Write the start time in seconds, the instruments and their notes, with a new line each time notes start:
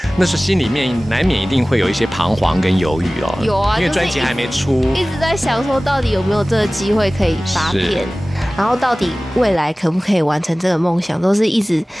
0.04 picked electric bass F#1, distorted electric guitar F#2 C#3 F#3, kick, open hi-hat
0.34 picked electric bass F#1, distorted electric guitar F#2 C#3, open hi-hat
0.62 picked electric bass C#2, distorted electric guitar C#3 G#3 C#4, snare, open hi-hat
0.94 picked electric bass F#1, distorted electric guitar F#2 C#3, open hi-hat
1.23 picked electric bass F#1, distorted electric guitar F#2 C#3 F#3, kick, open hi-hat
1.52 picked electric bass F#1, distorted electric guitar F#2 C#3, open hi-hat
1.82 picked electric bass C2, distorted electric guitar C3, snare, open hi-hat
1.86 distorted electric guitar G3 C4
2.12 picked electric bass F#1, distorted electric guitar F#2, open hi-hat
2.16 distorted electric guitar C#3
2.43 picked electric bass F#2, distorted electric guitar F#3 C#4 F#4, kick, open hi-hat
2.73 picked electric bass F#1, distorted electric guitar F#2 C#3, open hi-hat
3.02 picked electric bass B1, distorted electric guitar B2 F#3 B3, snare, open hi-hat
3.32 picked electric bass F#1, distorted electric guitar F#2 C#3, open hi-hat
3.64 picked electric bass C2, distorted electric guitar C3 G3 C4, kick, open hi-hat
3.94 open hi-hat
4.23 picked electric bass C#2, distorted electric guitar C#3 G#3 C#4, snare, open hi-hat
4.53 picked electric bass F#1, distorted electric guitar F#2 C#3, open hi-hat
4.83 picked electric bass F#1, distorted electric guitar F#2 C#3 F#3, kick, open hi-hat
5.12 picked electric bass F#1, distorted electric guitar F#2 C#3, open hi-hat
5.42 picked electric bass C#2, distorted electric guitar C#3 G#3 C#4, snare, open hi-hat
5.71 picked electric bass F#1, distorted electric guitar F#2 C#3, open hi-hat
6.02 picked electric bass F#1, distorted electric guitar F#2 C#3 F#3, kick, open hi-hat
6.31 picked electric bass F#1, distorted electric guitar F#2 C#3, open hi-hat
6.60 picked electric bass C2, distorted electric guitar C3 G3 C4, snare, open hi-hat
6.89 picked electric bass F#1, distorted electric guitar F#2, open hi-hat
6.94 distorted electric guitar C#3
7.22 picked electric bass F#2, distorted electric guitar F#3 C#4 F#4, kick, open hi-hat
7.51 picked electric bass F#1, distorted electric guitar F#2 C#3, open hi-hat
7.82 picked electric bass B1, distorted electric guitar B2 F#3 B3, snare, open hi-hat
8.11 picked electric bass F#1, distorted electric guitar F#2 C#3, open hi-hat
8.41 picked electric bass E2, distorted electric guitar E3 B3 E4, kick, open hi-hat
8.72 open hi-hat
9.02 picked electric bass C2, distorted electric guitar C3 G3 C4, snare, open hi-hat
9.32 open hi-hat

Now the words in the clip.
那时候心里面难免一定会有一些彷徨跟犹豫哦。有啊，因为专辑还没出，一直在想说到底有没有这个机会可以发片，然后到底未来可不可以完成这个梦想，都是一直